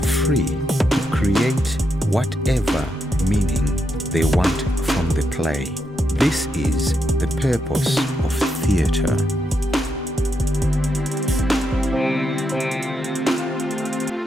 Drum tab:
HH |x-----x-----x-----x-----x-----------o-----x-----x-----x-----------x-----x---x---x---x---x---x---|x-----x-----x-----x-----x-----------x-----x-----x-----x-----------x-----x---x---x---x---x---x---|x-----x-----x-----x-----x--x--x--x--o-----x-----x-----x-----------x-----x-----------x-----x-----|x-----x-----x-----x-----x-----------x-----x-----x-----x-----------x-----x---x---x---x---x---x---|
CP |------------------------------------------------x-----------------------x-----------------------|------------------------------------------------x-----------------------------------------------|------------------------------------------------x-----------------------x-----------------------|------------------------------------------------x-----------------------------------------------|
SD |------------------------------------------------o-----------------------o-----------------------|------------------------------------------------o-----------------------------------------------|------------------------------------------------o-----------------------o-----------------------|------------------------------------------------o-----------------------------------------------|
BD |------------------------------------------o-----------------------------------------------------|------------------------------------------------------------------------------------------------|------------------------------------------o-----------------------------------------------------|------------------------------------------------------------------------------------------------|

HH |x-----x-----x-----x-----x-----------o-----x-----x-----x-----------x-----x---x---x---x---x---x---|x-----x-----x-----x-----x-----------x-----x-----x-----x-----------x-----x---x---x---x---x---x---|x-----x-----x-----x-----x--x--x--x--o-----x-----x-----x-----------x-----------------------------|x-----x-----x-----x-----x-----------x-----x-----x-----x-----------x-----x---x---x---x---x-------|
CP |------------------------------------------------x-----------------------x-----------------------|------------------------------------------------x-----------------------------------------------|------------------------------------------------x-----------------------------------------------|------------------------------------------------x-----------------------------------------------|
SD |------------------------------------------------o-----------------------o-----------------------|------------------------------------------------o-----------------------------------------------|------------------------------------------------o-----------------------------------------------|------------------------------------------------o-----------------------------------------------|
BD |------------------------------------------------------------------------------------------------|------------------------------------------------------------------------------------------------|------------------------------------------------------------------------------------------------|------------------------------------------------------------------------------------------------|